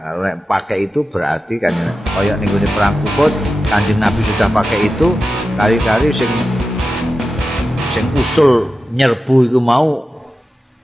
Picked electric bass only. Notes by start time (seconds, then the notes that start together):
2.06 G1
2.27 G1
2.47 G1
2.66 G1
2.85 G1
3.07 G1
3.27 G1
3.45 G1
3.65 D1
3.86 D1
4.05 D1
4.24 D1
4.44 D1
4.62 D1
4.83 D1
5.02 D1
5.22 B1
5.42 B1
5.60 B1
5.81 B1
6.00 B1
6.20 B1
6.40 B1
6.60 B1
6.79 E1
7.01 E1
7.20 E1
7.39 E1
7.58 E1
7.79 E1
7.98 E1
8.18 D1